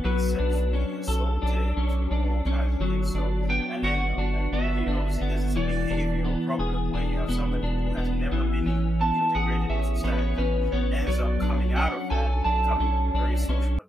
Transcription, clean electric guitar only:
X:1
M:4/4
L:1/8
Q:1/4=87
K:Bdor
V:1 name="Clean electric guitar"
F, D C A D C D C | F, D B, F D B, D B, | E, D B, G D B, D B, | E, C B, G C B, C B, |
F, D C A D C D C |]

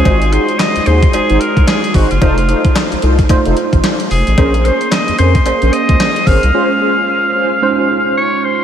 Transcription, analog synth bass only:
X:1
M:4/4
L:1/16
Q:"Swing 16ths" 1/4=111
K:Abmix
V:1 name="Analog synth bass" clef=bass
A,,,3 z2 E,, E,,2 A,,, A,,, z C,, z2 A,,, G,,, | F,,,3 z2 C,, C,,2 F,,, F,,, z =A,,, z2 F,,, A,,, | B,,,3 z2 F,, F,,2 B,,, B,,, z D,, z2 A,,, C,, | z16 |]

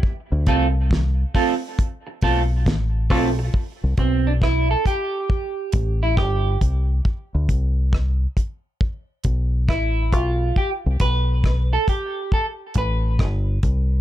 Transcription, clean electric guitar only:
X:1
M:4/4
L:1/16
Q:"Swing 16ths" 1/4=68
K:C
V:1 name="Clean electric guitar"
z2 [A,CFA]2 z2 [A,CFA]2 z2 [A,CFA]2 z2 [A,CFA]2 | z2 C D E A G4- G E G2 z2 | z12 E2 F2 | G2 B3 A G2 A2 B6 |]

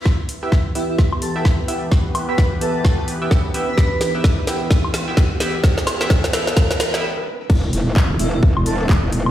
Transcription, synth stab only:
X:1
M:4/4
L:1/16
Q:"Swing 16ths" 1/4=129
K:Em
V:1 name="Synth stab"
z3 [B,EGe] z2 [B,EGe]4- [B,EGe] [B,EGe] z2 [B,EGe] z | z3 [B,EGe] z2 [B,EGe]4- [B,EGe] [B,EGe] z2 [B,EGe] z | z3 [B,EGe] z2 [B,EGe]4- [B,EGe] [B,EGe] z2 [B,EGe] z | z3 [B,EGe] z2 [B,EGe]4- [B,EGe] [B,EGe] z4 |
z16 |]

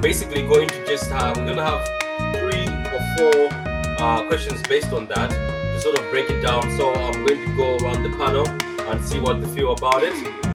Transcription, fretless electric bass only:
X:1
M:4/4
L:1/16
Q:"Swing 16ths" 1/4=91
K:Ebm
V:1 name="Fretless electric bass" clef=bass
E,, z B,,, z3 E,,2 E,, z4 B,,, z B,,, | E,, z B,,, z3 E,,2 E,, z4 B,,, z B,,, | D,, z A,,, z3 D,,2 D,, z4 A,,, z A,,, | D,, z A,,, z3 D,,2 D,, z6 B,,, |]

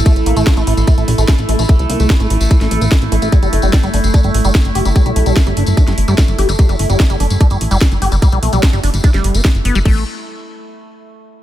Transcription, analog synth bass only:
X:1
M:4/4
L:1/16
Q:1/4=147
K:Gdor
V:1 name="Analog synth bass" clef=bass
z A,,, A,,, A,,, z A,,, A,,, A,,, z A,,, B,,, A,,, z A,,, A,,, A,,, | z C,, C,, C,, z A,,, A,,, A,,, z A,,, A,,, A,,, z A,,, A,,, A,,, | z G,,, G,,, G,,, z G,,, G,,, G,,, z G,,, A,,, G,,, z G,,, G,,, G,,, | z =B,,, B,,, B,,, z G,,, G,,, G,,, z G,,, G,,, G,,, z G,,, G,,, G,,, |
z G,,, G,,, G,,, z G,,, G,,, G,,, z G,,, A,,, G,,, z G,,, G,,, G,,, | z =B,,, B,,, B,,, z G,,, G,,, G,,, z G,,, G,,, G,,, z G,,, G,,, G,,, | A,,,2 z12 z2 |]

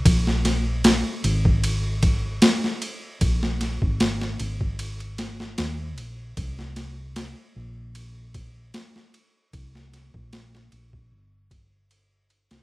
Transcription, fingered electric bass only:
X:1
M:4/4
L:1/16
Q:"Swing 16ths" 1/4=76
K:Ab
V:1 name="Fingered electric bass" clef=bass
B,,,4- B,,, z A,,,6 z4 | B,,,3 A,,,3 A,,,6 E,,2 B,,,2 | C,,4- C,, z B,,,6 z4 | C,,3 B,,,3 B,,,2 G,,,6- G,,, C,, |]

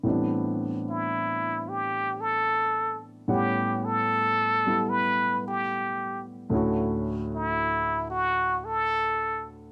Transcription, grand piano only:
X:1
M:4/4
L:1/8
Q:"Swing" 1/4=74
K:Ddor
V:1 name="Grand piano"
[A,,E,G,B,CD]8 | [A,,G,B,^C^f]3 [G,A,B,E]4- [G,A,B,E] | [D,,A,,A,^CE^F]8 |]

